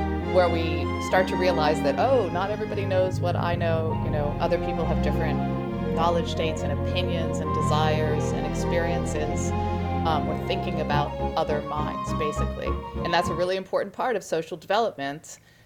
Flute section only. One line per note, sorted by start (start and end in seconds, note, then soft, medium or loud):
3.89 3.95 A#5 medium
4.18 4.48 G#5 medium
4.48 4.79 G5 medium
4.79 5.09 F5 medium
5.08 5.23 G#5 medium
5.24 5.39 G5 medium
5.38 5.45 F5 medium
5.67 5.97 C#5 medium
5.96 6.03 F5 medium
6.27 6.56 D#5 medium
6.56 7.44 C#5 medium
7.43 7.72 C6 medium
7.73 7.87 A#5 medium
7.90 7.96 G5 medium
8.03 8.31 G#5 medium
8.32 8.61 G5 medium
8.61 8.75 A#5 medium
8.77 8.91 G#5 medium
8.90 8.96 G5 medium
9.18 9.47 F5 medium
9.47 9.76 G#5 medium
9.77 10.05 G5 medium
10.05 10.91 F5 medium
10.90 11.05 G#5 medium
11.06 11.12 A#5 medium
11.19 11.26 G#5 medium
11.48 11.54 A#5 medium
11.64 11.78 C#6 medium
11.78 12.07 C6 medium
12.08 12.37 C#6 medium
12.37 12.44 D#6 medium
12.67 12.73 C#6 medium
12.82 12.88 A#5 medium
12.96 13.25 C6 medium
13.25 13.48 C#6 medium